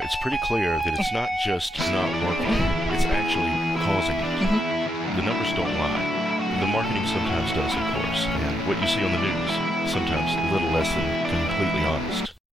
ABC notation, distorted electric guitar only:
X:1
M:4/4
L:1/8
Q:1/4=137
K:Emix
V:1 name="Distorted electric guitar"
z8 | [E,B,EG] [B,EG] [E,B,EG] [B,EG] [E,B,EG]2 [E,B,EG] [B,EG] | [E,B,EG] [B,EG] [E,B,EG] [B,EG] [E,B,EG]2 [E,B,EG] [F,A,DF] | [F,A,DF] [A,DF] [F,A,DF] [A,DF] [F,A,DF]2 [F,A,DF] [A,DF] |
[A,,E,A,CE] [A,CE] [E,A,CE] [A,CE] [A,,E,A,CE]2 [E,A,CE] [A,CE] | [E,G,B,E] [G,B,E] [E,G,B,E] [G,B,E] [E,G,B,E]2 [E,G,B,E] [G,B,E] | [E,G,B,E] [G,B,E] [E,G,B,E] [G,B,E] [E,G,B,E]2 [E,G,B,E] [F,A,DF] |]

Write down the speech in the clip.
It's pretty clear that it's not just not working. It's actually causing it. Mhm. The numbers don't lie. The marketing sometimes does, of course, and what you see on the news sometimes a little less than completely honest.